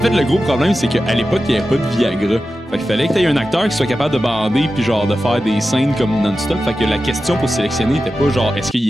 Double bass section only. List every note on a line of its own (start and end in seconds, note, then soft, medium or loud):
0.00 0.78 F1 medium
0.82 2.50 E1 medium
2.70 3.10 A1 soft
3.15 3.55 A1 soft
3.60 4.01 A1 soft
4.05 4.46 A1 soft
4.51 4.91 G1 soft
4.97 5.37 G1 soft
5.42 5.82 A1 medium
5.87 6.27 A1 medium
6.33 6.73 D2 medium
6.77 7.18 D2 medium
7.23 7.63 E1 medium
7.67 8.08 E1 medium
8.13 8.55 G1 medium
8.60 8.71 G1 medium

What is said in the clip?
fait, le gros problème, c'est qu'à l'époque, il n'y avait pas de Viagra. Fait qu'il fallait que tu aies un acteur qui soit capable de bander puis genre de faire des scènes comme non-stop. Fait que la question pour sélectionner était pas genre est-ce qu'il